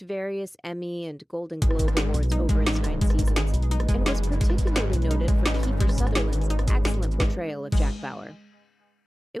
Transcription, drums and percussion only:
1.62 kick loud
1.62 closed hi-hat loud
1.71 cross-stick soft
1.79 kick medium
1.79 closed hi-hat medium
1.79 shaker medium
1.88 cross-stick medium
1.88 shaker soft
1.97 snare loud
1.97 closed hi-hat loud
2.14 closed hi-hat medium
2.14 shaker medium
2.23 closed hi-hat soft
2.32 closed hi-hat medium
2.49 kick loud
2.49 closed hi-hat medium
2.49 shaker medium
2.67 snare loud
2.67 closed hi-hat loud
2.75 snare soft
2.75 closed hi-hat soft
2.84 cross-stick soft
2.84 closed hi-hat medium
2.84 shaker medium
3.01 kick loud
3.01 closed hi-hat loud
3.10 cross-stick soft
3.10 closed hi-hat soft
3.19 kick medium
3.19 closed hi-hat medium
3.19 shaker medium
3.28 cross-stick soft
3.28 shaker soft
3.36 snare loud
3.36 closed hi-hat loud
3.54 closed hi-hat medium
3.54 shaker medium
3.62 closed hi-hat soft
3.71 closed hi-hat medium
3.80 cross-stick medium
3.80 closed hi-hat soft
3.89 kick loud
3.89 closed hi-hat medium
3.89 shaker medium
4.06 snare loud
4.06 closed hi-hat medium
4.15 closed hi-hat soft
4.23 closed hi-hat medium
4.23 shaker medium
4.32 shaker soft
4.41 kick loud
4.41 closed hi-hat medium
4.50 cross-stick medium
4.58 kick medium
4.58 closed hi-hat medium
4.58 shaker medium
4.67 cross-stick soft
4.67 shaker soft
4.76 snare loud
4.76 closed hi-hat medium
4.93 closed hi-hat medium
4.93 shaker medium
5.02 closed hi-hat soft
5.11 closed hi-hat medium
5.28 kick loud
5.28 closed hi-hat medium
5.28 shaker medium
5.46 snare loud
5.46 closed hi-hat medium
5.54 snare soft
5.54 closed hi-hat soft
5.63 cross-stick soft
5.63 closed hi-hat medium
5.63 shaker medium
5.80 kick loud
5.80 closed hi-hat loud
5.89 cross-stick soft
5.89 closed hi-hat soft
5.98 kick medium
5.98 closed hi-hat medium
5.98 shaker medium
6.07 cross-stick soft
6.07 shaker soft
6.15 snare loud
6.15 closed hi-hat medium
6.33 closed hi-hat medium
6.33 shaker medium
6.41 closed hi-hat soft
6.50 closed hi-hat medium
6.59 cross-stick medium
6.59 closed hi-hat soft
6.68 kick loud
6.68 closed hi-hat medium
6.68 shaker medium
6.85 snare loud
6.85 closed hi-hat medium
6.94 closed hi-hat soft
7.03 closed hi-hat medium
7.03 shaker medium
7.11 shaker soft
7.20 kick loud
7.20 snare loud
7.72 kick loud
7.72 crash medium

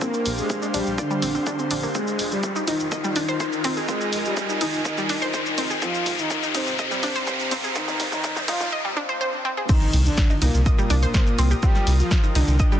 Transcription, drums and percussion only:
0.01 kick loud
0.01 shaker medium
0.14 shaker soft
0.26 open hi-hat loud
0.26 shaker medium
0.38 shaker soft
0.50 kick loud
0.50 shaker medium
0.62 shaker soft
0.74 open hi-hat loud
0.74 shaker medium
0.86 shaker soft
0.98 kick loud
0.98 shaker medium
1.11 shaker soft
1.22 open hi-hat loud
1.22 shaker medium
1.35 shaker soft
1.46 kick loud
1.46 shaker medium
1.59 shaker soft
1.71 open hi-hat loud
1.71 shaker medium
1.83 shaker soft
1.95 kick loud
1.95 mid tom soft
1.95 shaker medium
2.07 shaker soft
2.19 open hi-hat loud
2.19 shaker medium
2.31 mid tom soft
2.31 shaker soft
2.43 kick loud
2.43 shaker medium
2.56 shaker soft
2.67 open hi-hat loud
2.67 mid tom medium
2.67 shaker medium
2.80 shaker soft
2.92 kick loud
2.92 mid tom medium
2.92 shaker medium
3.04 shaker soft
3.16 open hi-hat loud
3.16 shaker medium
3.28 shaker soft
3.40 kick loud
3.40 shaker medium
3.52 shaker soft
3.64 open hi-hat loud
3.64 mid tom medium
3.64 shaker soft
3.77 shaker soft
3.88 kick loud
3.88 mid tom medium
3.88 shaker medium
4.01 shaker soft
4.13 open hi-hat loud
4.13 shaker medium
4.25 shaker soft
4.37 kick loud
4.37 shaker medium
4.49 shaker soft
4.61 open hi-hat loud
4.61 mid tom medium
4.61 shaker medium
4.73 shaker soft
4.85 kick loud
4.85 mid tom medium
4.85 shaker medium
4.98 shaker soft
5.09 open hi-hat loud
5.09 shaker medium
5.22 mid tom medium
5.22 shaker soft
5.34 kick loud
5.34 shaker medium
5.46 shaker soft
5.58 open hi-hat loud
5.58 mid tom medium
5.58 shaker medium
5.70 shaker soft
5.82 kick loud
5.82 mid tom medium
5.82 shaker medium
5.94 shaker soft
6.06 open hi-hat loud
6.06 mid tom medium
6.06 shaker medium
6.19 shaker soft
6.30 kick loud
6.30 mid tom medium
6.30 shaker medium
6.43 shaker soft
6.55 open hi-hat loud
6.55 mid tom medium
6.55 shaker medium
6.67 shaker soft
6.79 kick loud
6.79 mid tom medium
6.79 shaker medium
6.91 shaker soft
7.03 open hi-hat loud
7.03 mid tom medium
7.03 shaker medium
7.15 shaker soft
7.27 kick loud
7.27 mid tom medium
7.27 shaker medium
7.40 shaker soft
7.51 open hi-hat medium
7.51 mid tom medium
7.51 shaker medium
7.64 shaker soft
7.76 kick loud
7.76 mid tom medium
7.76 shaker medium
7.88 mid tom medium
7.88 shaker soft
8.00 open hi-hat loud
8.00 mid tom medium
8.00 shaker medium
8.12 mid tom medium
8.12 shaker medium
8.24 kick loud
8.24 mid tom loud
8.24 shaker medium
8.36 mid tom medium
8.36 shaker soft
8.48 open hi-hat loud
8.48 mid tom loud
8.48 shaker medium
8.61 mid tom medium
8.61 shaker soft
9.69 kick loud
9.69 crash loud
9.69 shaker medium
9.82 shaker soft
9.93 open hi-hat loud
9.93 shaker medium
10.06 shaker soft
10.18 kick loud
10.18 snare loud
10.18 shaker medium
10.30 shaker soft
10.42 open hi-hat loud
10.42 shaker medium
10.54 shaker soft
10.66 kick loud
10.66 shaker medium
10.78 shaker soft
10.90 open hi-hat loud
10.90 shaker medium
11.03 shaker soft
11.14 kick loud
11.14 snare loud
11.14 shaker medium
11.27 shaker soft
11.39 open hi-hat loud
11.39 shaker medium
11.51 shaker soft
11.63 kick loud
11.63 shaker medium
11.75 snare soft
11.75 shaker soft
11.87 open hi-hat loud
11.87 shaker medium
11.99 shaker soft
12.11 kick loud
12.11 snare loud
12.11 shaker medium
12.23 shaker soft
12.35 open hi-hat loud
12.35 shaker medium
12.48 shaker soft
12.60 kick loud
12.60 shaker medium
12.72 shaker soft

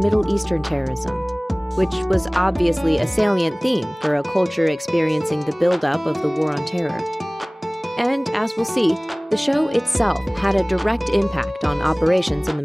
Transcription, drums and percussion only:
0.02 closed hi-hat medium
0.13 kick medium
0.23 closed hi-hat soft
0.30 closed hi-hat medium
0.37 closed hi-hat medium
0.44 closed hi-hat medium
0.65 clap loud
0.65 closed hi-hat medium
0.86 closed hi-hat medium
0.98 closed hi-hat soft
1.08 closed hi-hat medium
1.29 closed hi-hat medium
1.50 kick loud
1.50 closed hi-hat medium
1.71 open hi-hat medium
1.92 closed hi-hat soft
2.03 closed hi-hat medium
2.13 kick loud
2.13 closed hi-hat medium
2.20 closed hi-hat medium
2.27 closed hi-hat soft
2.34 clap loud
2.34 closed hi-hat medium
2.55 kick loud
2.55 closed hi-hat medium
2.77 closed hi-hat medium
2.98 closed hi-hat medium
3.03 closed hi-hat medium
3.09 closed hi-hat soft
3.14 closed hi-hat soft
3.19 closed hi-hat medium
3.40 closed hi-hat medium
3.61 closed hi-hat soft
3.68 closed hi-hat medium
3.75 closed hi-hat medium
3.82 closed hi-hat medium
4.03 clap loud
4.03 closed hi-hat medium
4.25 closed hi-hat medium
4.36 closed hi-hat soft
4.46 closed hi-hat medium
4.67 closed hi-hat medium
4.88 closed hi-hat medium
5.09 open hi-hat medium
5.30 closed hi-hat soft
5.41 closed hi-hat medium
5.51 closed hi-hat medium
5.72 clap loud
5.72 closed hi-hat medium
5.93 closed hi-hat medium
6.15 closed hi-hat medium
6.36 closed hi-hat medium
6.41 closed hi-hat medium
6.47 closed hi-hat medium
6.52 closed hi-hat medium
6.57 closed hi-hat medium
6.78 closed hi-hat medium
6.99 closed hi-hat soft
7.06 closed hi-hat medium
7.13 closed hi-hat medium
7.20 closed hi-hat medium
7.41 clap loud
7.41 closed hi-hat medium
7.63 closed hi-hat medium
7.74 closed hi-hat soft
7.84 closed hi-hat medium
8.05 closed hi-hat medium
8.26 closed hi-hat medium
8.47 open hi-hat medium
8.68 closed hi-hat soft
8.79 closed hi-hat medium
8.89 closed hi-hat medium
8.96 closed hi-hat medium
9.03 closed hi-hat soft
9.10 clap loud
9.10 closed hi-hat medium
9.32 closed hi-hat medium
9.53 closed hi-hat medium
9.74 closed hi-hat medium
9.79 closed hi-hat medium
9.85 closed hi-hat soft
9.90 closed hi-hat soft
9.95 kick loud
9.95 closed hi-hat medium
10.16 closed hi-hat medium
10.27 kick medium
10.37 closed hi-hat soft
10.44 closed hi-hat medium
10.51 closed hi-hat medium
10.58 closed hi-hat medium
10.79 clap loud
10.79 closed hi-hat medium
11.01 closed hi-hat medium
11.12 closed hi-hat soft
11.22 closed hi-hat medium
11.43 closed hi-hat medium
11.64 kick loud
11.64 closed hi-hat medium
11.85 open hi-hat medium
12.06 closed hi-hat soft
12.17 closed hi-hat medium
12.27 kick loud
12.27 closed hi-hat medium
12.48 clap loud
12.48 closed hi-hat medium

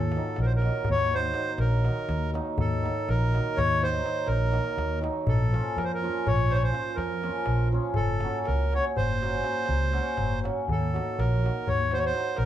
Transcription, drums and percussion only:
0.12 darbuka tek medium
0.24 darbuka tek soft
0.36 darbuka tek medium
0.62 darbuka tek medium
0.72 darbuka tek soft
0.84 darbuka dum medium
1.22 darbuka tek soft
1.34 darbuka tek medium
1.58 darbuka tek medium
1.72 darbuka tek soft
1.85 darbuka tek medium
1.96 darbuka tek soft
2.09 darbuka tek medium
2.23 darbuka tek soft
2.35 darbuka tek medium
2.47 darbuka tek soft
2.58 darbuka dum medium
2.72 darbuka tek soft
2.86 darbuka tek medium
2.98 darbuka tek soft
3.09 darbuka tek medium
3.35 darbuka tek medium
3.58 darbuka dum medium
3.84 darbuka tek medium
3.95 darbuka tek soft
4.06 darbuka tek medium
4.16 darbuka tek soft
4.27 darbuka tek medium
4.41 darbuka tek soft
4.54 darbuka tek medium
4.78 darbuka tek medium
4.91 darbuka tek soft
5.04 darbuka tek medium
5.16 darbuka tek soft
5.27 darbuka dum medium
5.54 darbuka tek medium
5.78 darbuka tek medium
6.04 darbuka tek soft
6.16 darbuka tek soft
6.27 darbuka dum medium
6.51 darbuka tek medium
6.63 darbuka tek soft
6.74 darbuka tek medium
6.86 darbuka tek soft
6.98 darbuka tek medium
7.10 darbuka tek soft
7.24 darbuka tek medium
7.35 darbuka tek soft
7.46 darbuka tek medium
7.84 darbuka tek soft
7.94 darbuka dum medium
8.21 darbuka tek medium
8.34 darbuka tek soft
8.46 darbuka tek medium
8.60 darbuka tek soft
8.72 darbuka tek soft
8.84 darbuka tek soft
8.97 darbuka dum medium
9.23 darbuka tek medium
9.32 darbuka tek soft
9.44 darbuka tek medium
9.55 darbuka tek soft
9.66 darbuka tek medium
9.79 darbuka tek soft
9.93 darbuka tek medium
10.06 darbuka tek soft
10.17 darbuka tek medium
10.17 darbuka dum medium
10.31 darbuka tek soft
10.45 darbuka tek medium
10.58 darbuka tek soft
10.69 darbuka dum medium
10.82 darbuka tek soft
10.96 darbuka tek medium
11.10 darbuka tek soft
11.20 darbuka tek medium
11.46 darbuka tek medium
11.56 darbuka tek soft
11.67 darbuka dum medium
11.91 darbuka tek medium
12.04 darbuka tek soft
12.13 darbuka tek soft
12.25 darbuka tek soft
12.37 darbuka tek medium

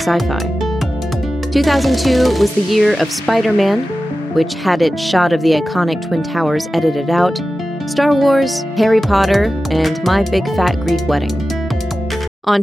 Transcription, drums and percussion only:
0.20 kick loud
0.20 closed hi-hat medium
0.40 closed hi-hat medium
0.81 kick loud
0.81 closed hi-hat medium
1.02 closed hi-hat soft
1.12 kick loud
1.12 closed hi-hat medium
1.43 cross-stick loud
1.43 closed hi-hat medium
1.64 snare medium
1.64 closed hi-hat medium
1.69 snare medium
1.74 snare medium
1.79 snare medium
1.84 snare medium
1.89 snare medium
1.94 snare medium
1.94 closed hi-hat medium
2.00 snare medium
2.04 snare medium
2.04 closed hi-hat medium
2.10 snare medium
2.15 snare loud
2.20 snare medium
2.25 snare loud
2.25 closed hi-hat medium
2.30 snare medium
2.36 snare loud
2.41 snare loud
9.03 kick loud
9.03 closed hi-hat medium
9.24 closed hi-hat medium
9.34 kick loud
9.34 closed hi-hat medium
9.65 closed hi-hat medium
9.86 clap loud
9.86 closed hi-hat medium
10.06 kick loud
10.06 closed hi-hat medium
10.26 closed hi-hat medium
10.68 kick loud
10.68 closed hi-hat medium
10.88 closed hi-hat medium
10.99 closed hi-hat medium
11.30 closed hi-hat medium
11.50 closed hi-hat medium
11.70 kick loud
11.81 closed hi-hat medium
11.91 closed hi-hat medium
12.11 clap loud
12.11 open hi-hat medium
12.22 clap medium

